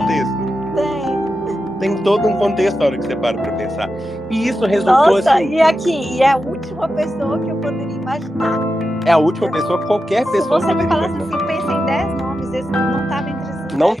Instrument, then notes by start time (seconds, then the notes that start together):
upright piano
0.00 C2 A5
0.38 G3 G4
0.73 E3 G3 G4
1.04 E3 G3 G4 G5
1.41 G3 G4
1.80 E3 G3 G4
2.16 D2 F5
2.58 D4 B4
2.98 F3 D4 B4
3.37 E2 E5
3.86 C4 A4
4.30 A3 C4 A4
4.73 A3 C4 A4
5.16 C4 A4
5.61 A3 C4 A4
6.04 E2
6.46 B3 B4
6.89 G#3 B3 B4
7.22 A2 E3 C4
7.28 A4
8.35 A2 E3
8.39 C4 A4 E5 C6 E6
9.53 D5 D6
10.26 C5 C6
10.57 G2 E3 B3
10.62 E4 E5 B5 E6
11.33 D5 D6
11.64 G2 E3 B3
11.68 E4 E5 B5 E6
12.69 G2 E3 B3
12.74 E4 G5 E6 G6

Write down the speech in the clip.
contexto? Tem. Tem todo um contexto a hora que você para pra pensar. E isso resultou Nossa, assim, e aqui, e é a última pessoa que eu poderia imaginar. É a última pessoa que qualquer Se pessoa você me falasse imaginar. assim, pensa em 10 nomes, esse não tava entre esses Não 10.